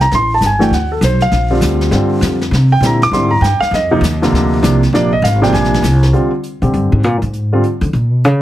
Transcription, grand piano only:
0.01 0.12 A#5 loud
0.15 0.31 C6 loud
0.34 0.43 A5 medium
0.46 0.62 G#5 medium
0.59 0.70 E3 medium
0.59 0.70 A3 medium
0.59 0.70 D4 medium
0.59 0.70 F#4 medium
0.59 0.72 G5 medium
0.74 0.91 F#5 medium
0.92 1.02 A4 medium
1.04 1.21 C5 medium
1.22 1.89 F5 medium
1.50 1.90 D3 medium
1.50 1.90 G3 medium
1.50 1.90 C4 medium
1.50 1.90 F4 medium
1.91 2.37 D3 medium
1.91 2.37 G3 medium
1.91 2.37 C4 medium
1.91 2.37 F4 medium
2.72 2.83 G5 medium
2.82 2.99 D3 medium
2.82 2.99 G3 medium
2.82 2.99 C4 medium
2.82 2.99 E4 medium
2.86 3.02 A#5 medium
3.03 3.13 D6 loud
3.12 3.29 D3 medium
3.12 3.29 G3 medium
3.12 3.30 C4 medium
3.12 3.30 E4 medium
3.12 3.31 C6 medium
3.31 3.42 A#5 medium
3.42 3.60 G5 medium
3.60 3.72 F5 loud
3.74 4.59 D#5 medium
3.91 4.01 C3 medium
3.91 4.02 F3 medium
3.91 4.01 A#3 medium
3.91 4.02 D#4 medium
4.22 4.61 C3 medium
4.22 4.61 D3 medium
4.22 4.61 F3 medium
4.22 4.61 A#3 medium
4.63 4.80 C3 medium
4.63 4.80 F3 medium
4.63 4.80 A#3 medium
4.63 4.80 D4 medium
4.93 5.10 C3 medium
4.93 5.10 F3 medium
4.93 5.10 A#3 medium
4.93 5.10 D4 medium
4.93 5.12 D5 medium
5.13 5.23 D#5 medium
5.24 5.42 F5 medium
5.42 5.81 C3 medium
5.42 5.81 F3 medium
5.42 5.81 A#3 medium
5.42 5.81 D4 medium
5.42 5.53 G5 medium
5.54 6.04 G#5 medium
6.13 6.30 D3 medium
6.13 6.30 G3 medium
6.13 6.30 C4 medium
6.13 6.30 F4 medium
6.62 7.01 D3 soft
6.62 7.01 G3 soft
6.62 7.01 C4 soft
6.62 7.01 G4 medium
7.53 7.63 D3 medium
7.53 7.63 G3 medium
7.53 7.63 C4 soft
7.53 7.63 F4 medium

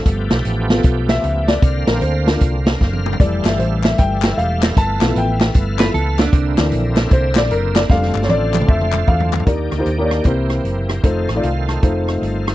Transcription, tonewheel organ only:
0.00 1.60 F3 medium
0.06 1.62 A3 medium
0.06 1.62 B3 medium
0.06 1.62 G4 medium
1.62 3.18 D3 medium
1.62 3.18 A#3 medium
1.62 3.18 C4 medium
1.62 6.29 F5 medium
3.20 6.31 E3 medium
3.20 4.76 G3 medium
3.20 4.75 A3 medium
4.77 6.32 A3 medium
4.77 6.32 B3 medium
6.33 7.88 D3 medium
6.33 7.88 A#3 medium
6.33 9.43 C4 medium
6.33 7.88 E4 medium
7.90 9.45 D3 medium
7.90 9.45 A3 medium
7.90 9.45 F4 medium
9.47 10.25 D#3 medium
9.47 11.03 A#3 soft
9.47 10.25 D4 medium
9.47 11.03 G4 medium
10.26 11.04 E3 medium
10.26 11.81 C4 medium
11.04 11.82 D#3 medium
11.04 12.55 A3 medium
11.04 12.55 F4 medium
11.83 12.55 D#3 medium
11.83 12.55 C4 medium

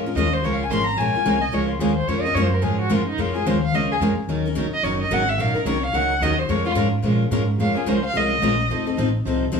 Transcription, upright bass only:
0.00 0.15 F2 medium
0.15 0.42 D#2 loud
0.42 0.69 C#2 medium
0.69 0.97 G#1 medium
0.97 1.12 A#1 medium
1.14 muted upright bass stroke soft
1.26 1.52 C2 loud
1.53 1.79 C#2 medium
1.79 2.07 D#2 medium
2.07 2.34 F2 medium
2.34 2.62 F#2 loud
2.62 2.89 G#2 medium
2.90 3.17 F#2 medium
3.18 3.45 F2 medium
3.46 3.71 D#2 medium
3.72 3.99 C#2 medium
4.00 4.15 F2 medium
4.16 muted upright bass stroke soft
4.28 4.55 D#2 medium
4.56 4.71 C#2 medium
4.72 muted upright bass stroke soft
4.83 5.10 F#1 medium
5.10 5.37 G#1 medium
5.38 5.53 A#1 medium
5.54 muted upright bass stroke soft
5.65 5.92 C2 loud
5.93 6.20 C#2 medium
6.20 6.48 D#2 loud
6.49 6.75 F2 medium
6.75 7.02 G#2 medium
7.03 7.30 A#2 medium
7.31 7.58 G#2 medium
7.58 7.73 F2 medium
7.74 muted upright bass stroke soft
7.86 8.13 C#2 medium
8.14 8.41 C2 medium
8.42 8.69 A#1 medium
8.70 8.96 F1 medium
8.98 9.24 A1 medium
9.25 9.52 C2 medium
9.52 9.59 C#2 medium

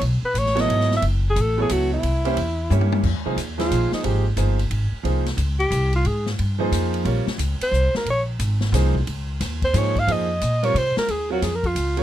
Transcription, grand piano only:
0.55 0.99 F#3 medium
0.55 0.99 B3 medium
0.55 0.99 E4 medium
0.55 0.99 A4 medium
0.55 1.00 C#5 medium
1.58 2.01 F#3 medium
1.58 2.01 B3 medium
1.58 2.01 E4 medium
1.58 2.01 A4 medium
1.58 2.01 C#5 medium
2.25 2.35 A#3 medium
2.25 2.36 C#4 medium
2.25 2.36 E4 medium
2.25 2.36 G4 medium
2.25 2.36 C5 medium
2.70 3.04 A#3 medium
2.70 3.04 C#4 medium
2.70 3.04 E4 medium
2.70 3.04 G4 medium
2.70 3.04 C#5 medium
3.26 3.36 F3 medium
3.26 3.36 A#3 medium
3.26 3.36 D#4 medium
3.26 3.36 G#4 medium
3.26 3.37 C5 medium
3.58 4.01 F3 medium
3.58 4.01 A#3 medium
3.58 4.02 D#4 medium
3.58 4.02 G#4 medium
3.58 4.02 C5 medium
4.03 4.23 F3 medium
4.03 4.23 A#3 medium
4.03 4.23 D#4 medium
4.03 4.24 G#4 medium
4.03 4.24 C5 medium
4.37 4.57 F3 medium
4.37 4.57 A#3 medium
4.37 4.57 D#4 medium
4.37 4.57 G#4 medium
4.37 4.57 C5 medium
5.03 5.23 F3 medium
5.03 5.24 A#3 medium
5.03 5.24 D#4 medium
5.03 5.24 G#4 medium
5.03 5.24 C5 medium
6.59 7.03 F3 medium
6.59 7.03 A#3 medium
6.59 7.03 D#4 medium
6.59 7.03 G#4 medium
6.59 7.04 C5 medium
7.05 7.25 G3 medium
7.05 7.25 C4 medium
7.05 7.25 F4 medium
7.05 7.25 A#4 medium
7.05 7.26 C#5 medium
8.73 8.93 F3 medium
8.73 8.93 A#3 medium
8.73 8.93 D#4 medium
8.73 8.93 G#4 medium
8.73 8.94 C5 medium
9.74 9.93 F3 medium
9.74 9.94 A#3 medium
9.74 9.94 D#4 medium
9.74 9.94 G#4 medium
9.74 9.94 C5 medium
10.07 10.27 F3 medium
10.07 10.27 A#3 medium
10.07 10.27 D#4 medium
10.07 10.28 G#4 medium
10.07 10.28 C5 medium
10.63 10.74 G3 medium
10.63 10.74 C4 medium
10.63 10.74 F4 medium
10.63 10.74 A#4 medium
10.63 10.74 C#5 medium
11.30 11.41 F#3 medium
11.30 11.41 C4 medium
11.30 11.41 F4 medium
11.30 11.42 A#4 medium
11.30 11.42 C#5 medium
11.97 12.02 C3 medium
11.97 12.02 F#3 medium
11.97 12.02 F4 medium
11.97 12.02 A#4 medium
11.97 12.02 C#5 medium

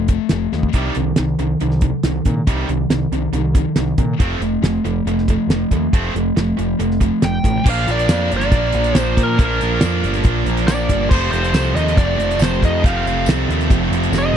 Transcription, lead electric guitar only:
7.25 7.69 G5 medium
7.69 7.88 F5 loud
7.91 8.30 D5 loud
8.37 8.99 D5 medium
8.99 9.23 C5 medium
9.23 9.43 A#4 medium
9.44 9.82 A#4 medium
10.67 11.10 D5 medium
11.10 11.30 C5 medium
11.31 11.75 C5 medium
11.75 11.96 D#5 medium
11.98 12.42 D5 medium
12.43 12.62 C5 medium
12.65 12.85 D#5 medium
12.86 13.25 F5 loud
14.18 14.36 D#5 medium

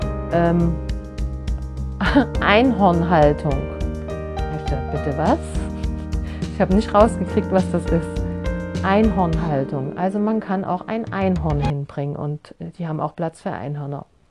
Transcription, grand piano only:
0.00 2.36 G#3 soft
0.00 2.36 C4 soft
0.00 0.02 D#4 medium
0.00 0.30 D#4 medium
0.00 2.36 G4 medium
0.00 0.02 G#4 medium
0.00 0.29 G#4 medium
0.00 2.06 A#4 medium
0.00 0.30 C5 medium
0.00 2.36 D5 medium
0.00 2.37 D#5 medium
0.30 0.86 D#4 medium
0.30 0.85 C5 medium
2.06 2.33 D4 soft
2.06 2.36 A#4 medium
2.34 3.18 G3 soft
2.34 3.18 A#3 soft
2.34 2.62 D#4 medium
2.34 2.62 C5 medium
2.64 2.91 D4 medium
2.64 2.90 A#4 medium
2.92 3.20 D#4 medium
2.92 3.19 A#4 medium
3.20 3.49 D#4 medium
3.20 3.51 C5 medium
3.50 4.06 G4 medium
3.50 4.10 D5 medium
4.08 4.37 G4 medium
4.08 4.39 D#5 medium
4.37 4.66 A#4 medium
4.37 4.64 G5 medium
4.66 4.89 A#4 medium
4.66 4.90 G5 medium
4.88 4.96 F5 medium
4.95 5.51 G4 medium
4.95 5.50 D#5 medium
5.55 6.96 G3 medium
5.55 6.97 A#3 soft
5.55 6.97 D#4 medium
6.70 6.99 D4 medium
6.70 7.01 A#4 medium
6.99 7.39 G3 soft
6.99 7.39 A3 soft
6.99 7.28 D#4 medium
6.99 7.27 C5 medium
7.28 7.84 D4 medium
7.28 7.83 A#4 medium
7.86 8.42 D4 medium
7.86 8.46 A#4 medium
8.44 9.00 D#4 medium
8.44 9.05 C5 loud
9.03 11.03 G4 medium
9.03 11.02 D#5 medium
9.32 11.61 G3 soft
9.32 11.61 A3 soft
9.32 11.61 D#4 soft
11.64 11.70 A#3 medium
11.64 11.70 C4 soft
11.64 11.70 D4 medium
11.64 11.70 F4 medium
11.64 11.70 C5 medium

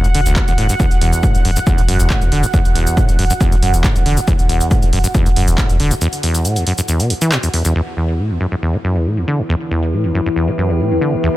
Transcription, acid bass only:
0.04 0.08 B2 medium
0.15 0.21 D3 medium
0.26 0.38 D2 medium
0.36 0.43 E2 medium
0.48 0.53 E2 medium
0.58 0.67 A2 medium
0.69 0.75 G2 medium
0.80 0.86 E2 loud
1.01 1.25 E2 medium
1.23 1.36 A2 medium
1.35 1.43 E2 medium
1.45 1.51 F#2 medium
1.56 1.60 F#2 medium
1.67 1.80 E2 medium
1.78 1.82 B2 medium
1.88 2.01 F#2 medium
2.00 2.12 E2 loud
2.10 2.23 A2 medium
2.22 2.30 E2 medium
2.32 2.45 D3 medium
2.43 2.47 F#2 medium
2.54 2.60 E2 loud
2.75 2.98 E2 medium
2.97 3.10 A2 medium
3.08 3.17 E2 medium
3.19 3.25 F#2 medium
3.30 3.34 F#2 medium
3.41 3.53 E2 medium
3.52 3.55 B2 medium
3.62 3.75 F#2 medium
3.74 3.85 E2 loud
3.84 3.97 A2 medium
3.96 4.04 E2 medium
4.06 4.19 D3 medium
4.17 4.21 F#2 medium
4.28 4.34 E2 loud
4.49 4.72 E2 medium
4.71 4.84 A2 medium
4.82 4.91 E2 medium
4.93 4.99 F#2 medium
5.04 5.08 F#2 medium
5.14 5.27 E2 medium
5.26 5.29 B2 medium
5.36 5.49 F#2 medium
5.48 5.60 E2 loud
5.58 5.71 A2 medium
5.70 5.78 E2 medium
5.80 5.93 D3 medium
5.91 5.95 F#2 medium
6.01 6.08 E2 loud
6.23 6.46 E2 medium
6.45 6.58 A2 medium
6.56 6.65 E2 medium
6.67 6.73 F#2 medium
6.78 6.82 F#2 medium
6.88 7.01 E2 medium
7.00 7.12 B2 medium
7.10 7.14 D2 medium
7.22 7.33 E3 loud
7.32 7.38 B2 loud
7.43 7.49 E2 medium
7.54 7.63 E2 medium
7.65 7.74 E2 loud
7.75 7.82 E2 loud
7.97 8.20 E2 medium
8.19 8.32 A2 medium
8.30 8.39 E2 medium
8.41 8.47 F#2 medium
8.52 8.55 F#2 medium
8.62 8.75 E2 medium
8.74 8.77 B2 medium
8.84 8.97 F#2 medium
8.95 9.07 E2 loud
9.06 9.19 A2 medium
9.17 9.26 E2 medium
9.28 9.40 D3 medium
9.39 9.42 F#2 medium
9.49 9.56 E2 loud
9.71 9.94 E2 medium
9.93 10.06 A2 medium
10.04 10.13 E2 medium
10.15 10.21 F#2 medium
10.26 10.29 F#2 medium
10.36 10.49 E2 medium
10.48 10.51 B2 medium
10.58 10.71 F#2 medium
10.69 10.81 E2 loud
10.80 10.93 A2 medium
10.91 11.00 E2 medium
11.01 11.14 D3 medium
11.13 11.16 F#2 medium
11.23 11.29 E2 loud

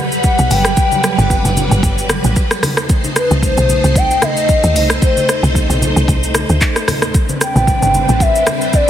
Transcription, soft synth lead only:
0.00 0.24 F#5 loud
0.25 0.53 F#5 loud
0.51 2.10 G5 loud
3.17 3.29 B4 medium
3.44 3.99 C5 loud
3.97 4.25 G5 loud
4.23 4.76 D#5 loud
4.76 4.88 D#5 medium
5.03 5.52 C5 medium
7.42 8.23 G5 loud
8.22 8.76 E5 loud
8.75 8.89 D5 loud

